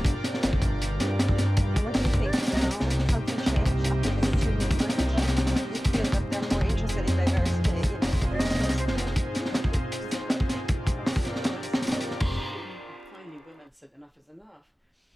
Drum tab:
CC |--------------------------------|--------------------------------|--------------------------------|--------------------------------|
HH |x---x---x---x---x---x---x---x---|x---x---o---x---xxxxxxx-x---x---|x---x---x---x---x---x---x---x---|x-x-x-x-x---xxx-x-x-x---x-x-x-x-|
SD |----o-o-o-----------o---o---o---|--------o-------ooooooo---o-o-o-|----o-o-o-----------o---o-------|o---o-o-o---ooo-o-o-o---o---o-o-|
BD |o---------o-o-------------o-----|o---o-----o-o-------------------|o---------o-o-------------o-o---|--o-----------------------o-----|

CC |--------------------------------|--------------------------------|--------------------------------|--------------------------------|
HH |x---x---x---x---x---x---x---x---|x---x---o---x---xxxxxxx-x---x---|x---x---x---x---x---x---x---x---|x---x---o---x---x---x---xxx-x---|
SD |----o-o-o-----------o---o---o---|--------o-------ooooooo---o-o-o-|----o-o-o-----------o---o---o---|--------o---o-o-o-----o-ooo-o-o-|
BD |o---------o-o-------------o-----|o---o-----o-o-------------------|o---------o-o-------------o-----|o---o-----o---------------------|

CC |x-------------------------------|
HH |--------------------------------|
SD |--------------------------------|
BD |o-------------------------------|